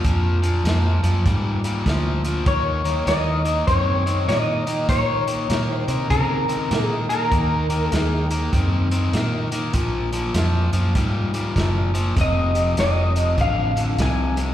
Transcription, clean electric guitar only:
2.48 3.08 C#5 loud
3.08 3.64 D#5 medium
3.67 4.28 C#5 loud
4.29 4.89 D#5 loud
4.89 5.71 C#5 medium
5.71 6.10 C5 medium
6.10 6.82 A#4 medium
6.82 7.08 G#4 medium
7.09 7.89 A#4 medium
7.89 8.26 G#4 medium
12.21 12.79 D#5 medium
12.80 13.41 D#5 medium
13.41 13.96 F5 loud
14.02 14.53 G#5 loud

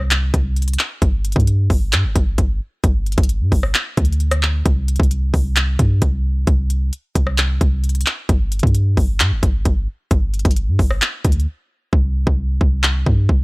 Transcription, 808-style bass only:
0.00 0.32 C2 loud
0.34 0.77 C2 loud
1.02 1.35 G1 loud
1.36 1.69 G2 loud
1.70 1.94 G1 loud
1.93 2.06 G2 loud
2.04 2.15 G1 loud
2.16 2.37 G1 loud
2.38 2.60 G1 loud
2.84 3.16 G1 loud
3.18 3.42 G1 loud
3.41 3.51 G2 loud
3.52 3.74 G1 loud
3.97 4.63 D2 loud
4.66 4.98 C2 loud
5.00 5.32 C2 loud
5.34 5.77 C2 loud
5.79 6.01 G2 loud
6.02 6.45 C2 loud
6.47 6.91 C2 loud
7.15 7.59 C2 loud
7.61 8.05 C2 loud
8.29 8.62 G1 loud
8.63 8.96 G2 loud
8.97 9.22 G1 loud
9.20 9.33 G2 loud
9.31 9.42 G1 loud
9.43 9.65 G1 loud
9.65 9.87 G1 loud
10.11 10.44 G1 loud
10.45 10.69 G1 loud
10.68 10.79 G2 loud
10.79 11.01 G1 loud
11.25 11.46 D2 loud
11.93 12.26 C2 loud
12.27 12.60 C2 loud
12.61 13.05 C2 loud
13.06 13.28 G2 loud
13.29 13.43 C2 loud

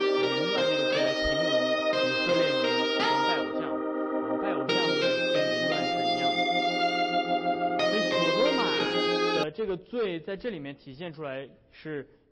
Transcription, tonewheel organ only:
0.00 0.50 C4 medium
0.00 0.49 D#4 medium
0.00 0.50 G4 medium
0.00 0.50 A#4 medium
0.00 0.51 D5 medium
0.53 4.62 C4 medium
0.53 4.62 D#4 medium
0.53 4.62 G4 medium
0.53 4.62 A#4 medium
0.53 4.62 D#5 medium
4.68 8.76 F3 medium
4.68 8.76 C4 medium
4.68 8.76 D#4 medium
4.68 8.76 G4 medium
4.68 8.76 G#4 medium
8.80 9.43 F3 medium
8.80 9.43 C4 medium
8.80 9.43 D#4 medium
8.80 9.43 G#4 medium
8.80 9.43 G5 medium

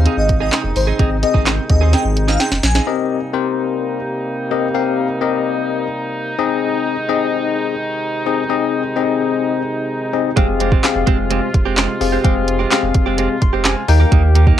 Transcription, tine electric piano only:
0.00 0.47 C4 medium
0.00 0.47 G#4 medium
0.00 0.47 F5 medium
0.99 1.16 C4 medium
0.99 1.16 G#4 medium
0.99 1.16 D#5 medium
1.23 1.55 C4 medium
1.23 1.55 G#4 medium
1.23 1.56 D#5 medium
1.70 2.35 C4 medium
1.70 2.35 G#4 medium
1.70 2.35 D#5 medium
2.87 3.19 C4 medium
2.87 3.19 G4 medium
2.87 3.20 A#4 medium
2.87 3.20 D#5 loud
3.34 3.99 C4 medium
3.34 3.99 G4 medium
3.34 3.99 A#4 medium
3.34 3.99 C5 loud
4.51 4.67 C4 medium
4.51 4.67 G4 medium
4.51 4.67 A#4 medium
4.51 4.67 D#5 medium
4.74 5.07 C4 medium
4.74 5.07 G4 medium
4.74 5.07 A#4 medium
4.74 5.07 F5 loud
5.21 5.86 C4 medium
5.21 5.86 G4 medium
5.21 5.86 A#4 medium
5.21 5.86 D#5 loud
6.39 6.95 C4 loud
6.39 6.95 D#4 medium
6.39 6.95 G#4 medium
6.39 6.95 D#5 loud
7.09 7.74 C4 loud
7.09 7.74 D#4 medium
7.09 7.74 G#4 medium
7.09 7.74 D#5 loud
8.26 8.42 C4 medium
8.26 8.42 D#4 medium
8.26 8.42 G#4 medium
8.26 8.42 D#5 medium
8.49 8.82 C4 medium
8.49 8.82 D#4 medium
8.49 8.82 G#4 medium
8.49 8.82 D#5 loud
8.96 9.61 C4 medium
8.96 9.61 D#4 medium
8.96 9.61 G#4 medium
8.96 9.61 D#5 loud
10.13 10.30 C4 medium
10.13 10.30 D#4 medium
10.13 10.30 G#4 medium
10.13 10.30 D#5 medium
10.37 10.69 C4 medium
10.37 10.69 G4 medium
10.37 10.70 G#4 medium
10.37 10.70 F5 loud
10.84 11.49 C4 medium
10.84 11.49 G4 medium
10.84 11.49 G#4 medium
10.84 11.49 F5 loud
12.01 12.17 C4 medium
12.01 12.17 G4 medium
12.01 12.17 G#4 medium
12.01 12.17 F5 medium
12.24 12.57 C4 medium
12.24 12.57 G4 medium
12.24 12.57 G#4 medium
12.24 12.57 F5 loud
12.71 13.36 C4 medium
12.71 13.36 G4 medium
12.71 13.36 G#4 medium
12.71 13.36 F5 loud
13.42 13.64 C6 medium
13.65 13.87 G#5 medium
13.88 14.45 D#4 loud
13.88 14.45 G4 medium
13.88 14.45 A#4 medium
13.88 14.10 F5 medium
13.88 14.45 G5 loud

